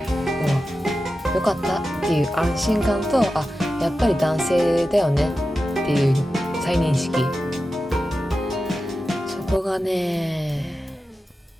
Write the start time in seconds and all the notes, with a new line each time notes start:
0.07 F2 C4, kick, closed hi-hat
0.27 D#4 G4, closed hi-hat
0.47 snare, closed hi-hat
0.66 F2, snare, closed hi-hat
0.85 F4 G#4, snare, closed hi-hat
1.05 A#4, closed hi-hat
1.25 F2 D#4 C5, kick, closed hi-hat
1.45 F2, closed hi-hat
1.63 F4 G#4, closed hi-hat
1.84 D4 A#4, snare, closed hi-hat
2.03 G#4, closed hi-hat
2.24 D#4, closed hi-hat
2.41 F2 C4 G4, kick, closed hi-hat
2.63 F2 D#4, kick, snare, closed hi-hat
2.81 G#2 C4 F4, kick, closed hi-hat
3.02 D#4, closed hi-hat
3.21 D#4, snare, closed hi-hat
3.41 closed hi-hat
3.60 D4 F4, snare, closed hi-hat
3.80 closed hi-hat
3.99 F2 D#4, kick, closed hi-hat
4.19 C3, closed hi-hat
4.38 F4 G4, closed hi-hat
4.58 D4 G#4, closed hi-hat
4.77 closed hi-hat
4.97 D#4, closed hi-hat
5.17 F2 A3 C4 F4 A4, kick, closed hi-hat
5.36 D2 D#4, kick, closed hi-hat
5.56 F2 A3 C4 F4 A4, kick, snare, closed hi-hat
5.76 D#4 G4, closed hi-hat
5.95 A3 C4 F4 A4, snare, closed hi-hat
6.15 F2, closed hi-hat
6.34 A3 C4 F4 G4 A4, snare, closed hi-hat
6.54 A#4, closed hi-hat
6.64 F3 C4 F4 C5
6.74 F2 D#4, kick, closed hi-hat
6.94 F2, closed hi-hat
7.03 A3 C4 F4 A4
7.13 F4 C5, closed hi-hat
7.33 D4 A4, closed hi-hat
7.42 A3 C4 F4 A4
7.52 closed hi-hat
7.72 D#4, closed hi-hat
7.81 A3 C4 F4 A4
7.91 F2 C4 A#4, kick, closed hi-hat
8.11 F2 G#3 C4 D4 F4 G4, kick, closed hi-hat
8.30 G#2 C4 G#4, kick, closed hi-hat
8.49 G#3 C4 D#4 F4 G4, closed hi-hat
8.70 snare, closed hi-hat
8.89 G#3 C4 F4 G4, closed hi-hat
9.09 F4, snare, closed hi-hat
9.29 G#3 C4 F4 G#4, closed hi-hat
9.48 F2 D#4, kick, closed hi-hat